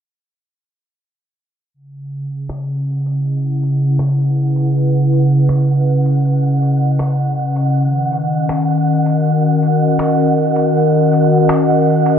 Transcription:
1.74 7.74 C#3 medium
1.74 12.18 F#5 medium
2.41 12.18 C#4 medium
2.49 finger snap medium
2.72 12.18 D#5 medium
2.99 7.74 E4 medium
3.95 7.74 B4 medium
3.95 finger snap medium
5.49 finger snap medium
6.99 finger snap medium
7.74 12.18 D#3 medium
8.49 finger snap medium
8.71 12.18 A#4 medium
8.89 12.18 F#4 medium
9.99 finger snap medium
11.49 finger snap medium

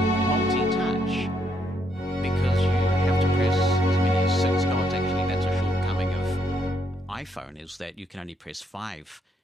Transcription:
0.00 1.68 F#1 soft
0.00 1.68 F#2 soft
0.00 1.72 A3 soft
0.00 1.51 F#4 medium
0.00 1.25 A4 soft
1.98 6.64 F#1 soft
1.98 6.65 F#2 medium
1.98 6.65 C#4 soft
1.98 6.65 F#4 medium
1.98 6.65 A#4 soft
1.98 6.65 F#5 soft

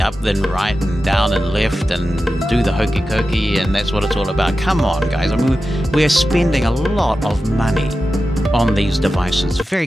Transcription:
0.00 0.56 G1 loud
0.00 9.62 D3 loud
0.00 9.62 E3 medium
0.00 9.62 G3 medium
0.00 0.11 G4 medium
0.00 9.62 G4 medium
0.00 3.67 A#4 medium
0.00 9.62 E6 medium
0.12 shaker soft
0.35 shaker medium
0.44 cross-stick loud
0.58 shaker soft
0.67 1.71 A1 medium
0.81 low bongo medium
0.81 shaker medium
1.04 low bongo soft
1.04 shaker soft
1.13 1.37 D5 medium
1.13 kick loud
1.27 shaker medium
1.36 cross-stick loud
1.72 low bongo medium
1.72 shaker medium
1.81 2.39 G1 loud
1.81 kick loud
1.95 shaker soft
2.18 kick medium
2.18 shaker medium
2.27 cross-stick loud
2.41 2.73 F5 medium
2.41 shaker soft
2.50 3.54 A1 medium
2.64 low bongo medium
2.64 shaker medium
2.87 low bongo soft
2.87 shaker soft
2.96 3.83 F3 medium
2.96 kick loud
3.10 shaker medium
3.18 cross-stick loud
3.33 kick loud
3.33 shaker soft
3.56 low bongo medium
3.56 shaker medium
3.64 4.23 G1 loud
3.64 kick loud
3.79 shaker soft
3.97 9.62 A4 medium
4.02 5.30 G4 medium
4.02 shaker medium
4.11 cross-stick loud
4.25 shaker soft
4.33 5.37 A1 medium
4.47 low bongo medium
4.47 shaker medium
4.62 9.62 C4 loud
4.70 low bongo soft
4.70 shaker soft
4.79 5.03 D5 medium
4.79 kick loud
4.93 shaker medium
5.02 cross-stick loud
5.25 6.53 E4 medium
5.39 low bongo medium
5.39 shaker medium
5.48 6.06 G1 loud
5.48 kick loud
5.52 6.78 F3 medium
5.62 shaker soft
5.84 kick medium
5.84 shaker medium
5.94 cross-stick loud
6.08 shaker soft
6.16 7.20 A1 medium
6.16 6.62 C5 medium
6.30 7.57 G4 medium
6.30 low bongo medium
6.30 shaker medium
6.36 7.59 C5 medium
6.41 7.62 D5 medium
6.54 low bongo soft
6.54 shaker soft
6.62 kick loud
6.76 shaker medium
6.85 cross-stick loud
6.99 kick loud
7.22 low bongo medium
7.22 shaker medium
7.30 7.89 G1 loud
7.30 kick loud
7.45 shaker soft
7.52 8.79 E4 medium
7.68 shaker medium
7.76 cross-stick loud
7.91 shaker soft
8.00 9.04 A1 medium
8.14 low bongo medium
8.14 shaker medium
8.37 low bongo soft
8.37 shaker soft
8.45 8.70 D5 loud
8.45 kick loud
8.59 shaker medium
8.68 cross-stick loud
9.05 low bongo medium
9.05 shaker medium
9.14 9.62 G1 loud
9.14 9.62 F3 medium
9.14 kick loud
9.28 shaker soft
9.51 kick medium
9.51 shaker medium

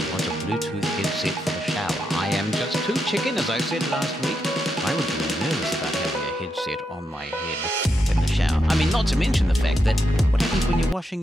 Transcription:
0.00 1.01 G2 medium
0.00 4.41 D#3 medium
0.00 1.01 A#3 medium
0.00 1.01 G4 medium
0.00 1.01 A#4 medium
0.19 snare medium
0.19 closed hi-hat medium
0.31 low woodblock medium
0.40 closed hi-hat medium
0.52 0.69 A#4 medium
0.52 low woodblock medium
0.62 closed hi-hat medium
0.83 0.95 G#4 medium
0.83 snare medium
0.83 closed hi-hat soft
1.04 6.11 B3 medium
1.04 4.41 G#4 medium
1.04 6.11 B4 medium
1.04 1.27 D#5 medium
1.04 snare medium
1.04 closed hi-hat medium
1.04 riser medium
1.25 snare medium
1.25 closed hi-hat soft
1.37 low woodblock medium
1.47 1.70 D#5 medium
1.47 snare medium
1.47 closed hi-hat medium
1.68 snare medium
1.68 closed hi-hat soft
1.89 snare medium
1.89 closed hi-hat medium
2.01 low woodblock medium
2.11 snare medium
2.11 closed hi-hat medium
2.22 2.39 G5 medium
2.32 snare medium
2.32 closed hi-hat medium
2.53 2.65 D#5 medium
2.53 snare medium
2.53 open hi-hat medium
2.74 2.98 B4 medium
2.74 snare medium
2.74 closed hi-hat medium
2.96 snare medium
2.96 closed hi-hat medium
3.07 low woodblock medium
3.17 3.40 B4 loud
3.17 snare medium
3.17 closed hi-hat medium
3.38 snare medium
3.38 closed hi-hat medium
3.59 snare medium
3.59 closed hi-hat medium
3.71 low woodblock medium
3.81 snare medium
3.81 closed hi-hat medium
3.92 4.09 D#5 medium
3.92 low woodblock medium
4.02 snare medium
4.02 closed hi-hat medium
4.23 4.36 B4 medium
4.23 snare medium
4.23 open hi-hat medium
4.45 6.13 G#2 medium
4.45 6.13 E3 medium
4.45 6.13 G#4 medium
4.45 4.68 C#5 loud
4.45 snare medium
4.45 closed hi-hat medium
4.56 snare medium
4.66 snare medium
4.66 closed hi-hat medium
4.77 snare medium
4.77 low woodblock medium
4.87 5.10 C#5 loud
4.87 snare loud
4.87 closed hi-hat medium
4.99 snare medium
5.08 snare loud
5.08 closed hi-hat medium
5.20 snare medium
5.30 snare loud
5.30 closed hi-hat medium
5.41 snare medium
5.41 low woodblock medium
5.51 snare loud
5.51 closed hi-hat medium
5.63 5.79 E5 medium
5.63 snare medium
5.72 snare loud
5.72 closed hi-hat medium
5.84 snare medium
5.94 6.06 C#5 medium
5.94 snare loud
5.94 open hi-hat loud
6.05 snare medium
6.15 6.38 B4 loud
6.57 6.80 B4 medium
7.00 reverse cymbal medium
7.33 7.50 B4 loud
7.64 7.76 G#4 medium
7.85 8.05 G#1 loud
7.85 10.93 D#3 medium
7.85 10.93 B3 medium
7.85 10.93 G#4 medium
7.85 10.93 D#5 medium
7.85 kick loud
7.85 closed hi-hat medium
7.85 crash loud
7.85 sub drop medium
8.06 8.47 G#1 loud
8.06 closed hi-hat medium
8.18 low woodblock medium
8.28 closed hi-hat medium
8.49 8.90 D#2 medium
8.49 closed hi-hat medium
8.70 snare loud
8.70 closed hi-hat medium
8.82 low woodblock medium
8.91 9.32 G#1 loud
8.91 closed hi-hat medium
9.13 closed hi-hat medium
9.24 closed hi-hat soft
9.34 9.75 B1 loud
9.34 kick loud
9.34 open hi-hat medium
9.55 closed hi-hat medium
9.76 10.18 G#1 medium
9.76 kick medium
9.76 closed hi-hat medium
9.88 low woodblock soft
9.98 closed hi-hat medium
10.19 10.29 D#2 loud
10.19 kick loud
10.19 closed hi-hat medium
10.40 snare loud
10.40 closed hi-hat medium
10.52 10.93 D#1 loud
10.52 low woodblock medium
10.62 closed hi-hat medium
10.73 low woodblock medium
10.83 closed hi-hat medium

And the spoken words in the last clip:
want a Bluetooth headset for the shower. I am just too chicken, as I said last week. I would be nervous about having a headset on my head in the shower. I mean, not to mention the fact that what happens when you're washing